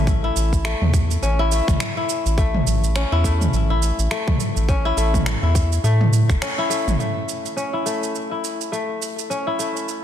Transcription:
Already playing: A1 A3 C#4 E4
0.07 kick, shaker
0.24 E4
0.36 A1, shaker
0.53 kick, shaker
0.65 A3, finger snap, shaker
0.81 E2, mid tom
0.94 kick, shaker
1.11 shaker
1.22 A1 C#4, shaker
1.39 E4
1.52 A3, shaker
1.68 A1, finger snap, kick, mid tom, shaker
1.80 finger snap, shaker
1.97 E4
2.09 shaker
2.26 A1, shaker
2.38 A3, kick, shaker
2.54 mid tom
2.66 A1, shaker
2.84 shaker
2.96 C#4, finger snap, shaker
3.12 E2 E4
3.24 A3, kick, shaker
3.41 mid tom, shaker
3.53 A1, shaker
3.70 E4
3.83 shaker
3.99 A1, shaker
4.11 A3, finger snap, shaker
4.28 kick, mid tom
4.40 shaker
4.56 A1, shaker
4.69 C#4, kick, shaker
4.85 E4
4.97 A1 A3, shaker
5.14 kick, mid tom, shaker
5.26 finger snap, shaker
5.42 E2 E4
5.55 kick, shaker
5.72 shaker
5.84 A2 A3, shaker
6.01 mid tom
6.13 shaker
6.29 E1, finger snap, kick, shaker
6.42 C#4, finger snap, shaker
6.58 E4
6.70 A3, shaker
6.87 A1, mid tom, shaker
6.99 A3, shaker
7.29 shaker
7.46 shaker
7.57 C#4, shaker
7.73 E4
7.86 A3, shaker
8.03 shaker
8.15 shaker
8.31 E4
8.44 shaker
8.61 shaker
8.72 A3, shaker
9.02 shaker
9.19 shaker
9.30 C#4, shaker
9.47 E4
9.59 A3, shaker
9.77 shaker
9.89 shaker

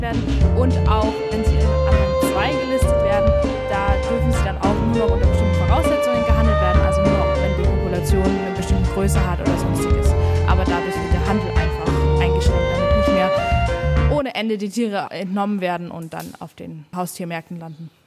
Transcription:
Already playing: D3 F3 A3 C4 F4
0.10 A1, snare, low conga
0.27 C2, snare
0.40 F2 G3 D4 D#4 F4 C5 F5, kick, closed hi-hat
0.44 A4
0.70 closed hi-hat, high conga
0.86 kick
1.01 snare, closed hi-hat
1.18 muted conga
1.31 muted fingered electric bass stroke, closed hi-hat, low conga
1.47 D2, kick, snare
1.60 C3 A3 D#4, closed hi-hat
1.65 C5
1.91 D#2 C3 A3 D#4, kick, closed hi-hat, high conga
2.21 D2 C3 F#3 A#3 C4 D4 F4 A#4 C5 G#5, snare, closed hi-hat
2.37 high conga, low conga
2.52 snare, closed hi-hat
2.80 G1 G3 A#3 D4 F4 A#4 G5, kick, closed hi-hat, muted conga
2.85 A#4 D5
2.97 muted conga
3.12 closed hi-hat, high conga
3.27 kick
3.42 C5, snare, closed hi-hat
3.72 closed hi-hat, low conga
3.88 kick, snare
4.02 D3 A#3 F4, muted fingered electric bass stroke, closed hi-hat, muted conga
4.17 D2, muted conga
4.31 D3 A#3 F4, kick, closed hi-hat, high conga
4.62 F#1 C#3 G#3 A#3 C#4 E4 F#4 A#4 C#5 G#5, snare, closed hi-hat
4.79 G#1, muted conga, high conga, low conga
4.94 A#4, closed hi-hat
5.08 F#1, kick
5.17 B4
5.22 F2 G3 C4 D#4 F4 C5 A5 D6, kick, closed hi-hat, muted conga
5.26 G#4
5.33 A4
5.39 muted conga
5.53 closed hi-hat, high conga
5.68 kick
5.84 D5, snare, closed hi-hat
6.14 muted fingered electric bass stroke, open hi-hat, low conga
6.29 D2, kick, snare
6.44 C3 A3 D#4 D#5, closed hi-hat
6.59 muted conga
6.74 D#2 A2 G3 D4 D5, kick, closed hi-hat, high conga
7.03 D2 C3 F#3 A#3 C4 D4 F4 F#4 A#4 F5 A#5, snare, closed hi-hat, muted conga
7.21 high conga, low conga
7.35 C5, snare, closed hi-hat
7.58 G3 G#4
7.64 G1 A#3 D4 F4 G4 A4 F5, kick, closed hi-hat, muted conga
7.95 closed hi-hat, high conga
8.10 G4, kick
8.24 snare, closed hi-hat, muted conga
8.55 muted fingered electric bass stroke, closed hi-hat, low conga
8.70 A#1, kick, snare
8.84 D3 A#3 F4, closed hi-hat
9.00 D2, muted conga
9.15 D3 A#3 F4, kick, closed hi-hat, high conga
9.43 F#1 C#3 G#3 A#3 C#4 E4 F#4 A#4 C#5 G#5, snare, closed hi-hat
9.61 G#1, high conga, low conga
9.74 snare, closed hi-hat, low conga
9.79 G#4
9.90 F#1, kick
10.03 F1 G3 D4 D#4 F4 A4 G5 C6, kick, closed hi-hat, muted conga
10.08 A4
10.20 muted conga
10.35 closed hi-hat, high conga
10.50 kick
10.66 G4, snare, closed hi-hat, muted conga
10.95 muted fingered electric bass stroke, open hi-hat, low conga
11.11 A1, kick, snare
11.21 A#4, muted conga
11.25 C3 A3 D#4 A4, closed hi-hat
11.39 muted conga
11.55 C3 A3 D#4, kick, closed hi-hat, high conga
11.85 D2 C3 F3 F#3 A#3 C4 D4 A#4 F#5 D6, snare, closed hi-hat, muted conga
12.02 high conga, low conga
12.16 closed hi-hat
12.41 G3 B4
12.46 G1 A#3 D4 F4 G4 A#4 C5 F5 A#5, kick, closed hi-hat, muted conga
12.61 muted conga
12.75 closed hi-hat, high conga
12.79 D5
12.91 kick
13.06 snare, closed hi-hat, muted conga
13.22 muted conga
13.36 F5, muted fingered electric bass stroke, closed hi-hat, low conga
13.52 A#1, kick
13.66 D3 A#3 F4 C5, muted fingered electric bass stroke, closed hi-hat, muted conga
13.83 D2
13.96 D3 A#3 F4, kick, closed hi-hat, high conga

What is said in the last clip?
werden. Und auch wenn sie in Anhang 2 gelistet werden, da dürfen sie dann auch nur noch unter bestimmten Voraussetzungen gehandelt werden. Also nur wenn die Population eine bestimmte Größe hat oder sonstiges. Aber dadurch wird der Handel einfach eingeschränkt, damit nicht mehr ohne Ende die Tiere entnommen werden und dann auf den Haustiermärkten landen.